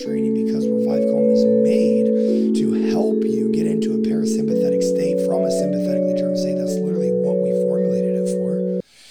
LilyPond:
<<
  \new Staff \with { instrumentName = "Vibraphone" } { \time 4/4 \key a \major \tempo 4 = 109 << { a'4 b'8 cis''8 b'8 a'4. | fis'8 gis'8 a'8 gis'2 r8 | b'4 cis''8 e''8 d''8 cis''4. | a'8 b'8 cis''8 b'2 r8 | } \\ { <cis' fis'>1 | <cis' e'>1 | <cis' a'>2 <d' gis'>2 | fis'1 | } >> }
  \new Staff \with { instrumentName = "Vibraphone" } { \time 4/4 \key a \major a8 a'8 a8 a'8 a4 a8 a'8 | a8 a'8 a8 a'8 a8 a'8 a8 a'8 | fis8 fis'8 fis8 fis'8 fis8 fis'8 fis8 fis'8 | fis8 fis'8 fis8 fis'8 fis8 fis'8 fis8 fis'8 | }
>>